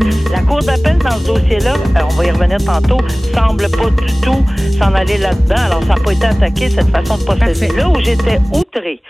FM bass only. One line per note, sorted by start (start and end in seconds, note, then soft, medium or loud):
0.00 0.46 D2 loud
0.61 1.20 D2 medium
1.25 1.57 D2 medium
1.60 1.72 A1 medium
1.75 1.83 F2 medium
1.85 2.44 C2 loud
2.59 3.18 C2 loud
3.23 3.48 C2 medium
3.49 3.56 G1 loud
3.59 3.75 E2 medium
3.73 3.81 G1 medium
3.83 4.42 C2 loud
4.58 5.17 C2 medium
5.22 5.46 C2 medium
5.47 5.55 G1 loud
5.57 5.73 E2 loud
5.72 5.79 G1 medium
5.82 6.41 C2 loud
6.56 7.15 C2 medium
7.20 7.45 C2 medium
7.45 7.53 G1 loud
7.56 7.71 E2 loud
7.70 7.78 G1 medium
7.80 8.39 C2 loud
8.54 8.62 C2 medium